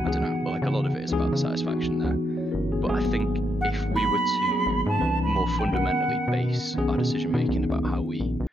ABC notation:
X:1
M:4/4
L:1/16
Q:"Swing 16ths" 1/4=85
K:C#dor
V:1 name="Flute"
f4- f z8 z3 | z4 f2 b4- b =a2 b2 =g | f4 z12 |]
V:2 name="Tine electric piano"
z12 z [Ec] [CA] [B,G]- | [B,G] z12 z3 | z16 |]
V:3 name="Tine electric piano"
[E,B,DG]4- [E,B,DG] z [E,B,DG]3 [E,B,DF]6 z | [F,A,B,G]4- [F,A,B,G] z [F,A,B,D]3 [F,A,B,G]3 [D,E,=C=DB]3 z | [D,B,CA]4- [D,B,CA] z [D,B,CG]3 [D,B,CD]6 z |]
V:4 name="Analog synth bass" clef=bass
C,, z C, C,2 z C,, C, z2 C,, C,, z2 =G,,,2 | G,,,6- G,,, z3 G,,, G,, =C,,2 A,,,2 | B,,, z B,, B,,2 z B,,, B,, z B,, B,,, C,, B,,, z A,,, B,,, |]